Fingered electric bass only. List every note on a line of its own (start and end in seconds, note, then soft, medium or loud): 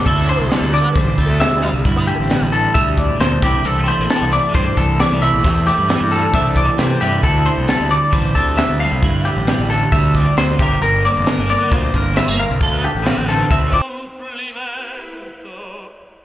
0.06 0.31 D2 medium
0.39 0.48 C2 medium
0.61 0.78 D2 medium
0.96 1.12 A1 medium
1.18 1.43 D2 medium
1.52 1.68 D2 medium
1.73 1.82 C2 medium
1.85 2.10 G2 medium
2.19 2.36 A1 medium
2.41 2.67 A1 medium
2.75 3.09 D2 medium
3.20 3.37 D2 medium
3.42 3.59 C2 medium
3.65 3.90 C2 medium
3.99 4.07 A#1 medium
4.21 4.38 C2 medium
4.55 4.72 G2 medium
4.77 5.02 C2 medium
5.11 5.28 C2 medium
5.33 5.42 A#1 medium
5.44 5.70 E2 medium
5.78 5.95 G2 medium
6.01 6.26 G2 medium
6.34 6.68 C2 medium
6.79 6.96 C3 medium
7.02 7.19 G2 medium
7.23 7.49 D2 medium
7.57 7.66 C2 medium
7.80 7.97 D2 medium
8.13 8.30 A1 medium
8.35 8.61 D2 medium
8.69 8.86 D2 medium
8.92 9.00 C2 medium
9.03 9.28 G2 medium
9.36 9.53 A1 medium
9.58 9.84 A1 medium
9.92 10.26 D2 medium
10.37 10.54 D2 medium
10.59 10.76 G1 medium
10.82 11.07 G1 medium
11.16 11.24 F1 medium
11.38 11.55 G1 medium
11.72 11.88 D2 medium
11.94 12.19 G1 medium
12.28 12.44 G1 medium
12.50 12.59 C2 medium
12.61 12.86 D2 medium
12.95 13.12 A1 medium
13.17 13.42 A1 medium
13.50 13.82 D2 medium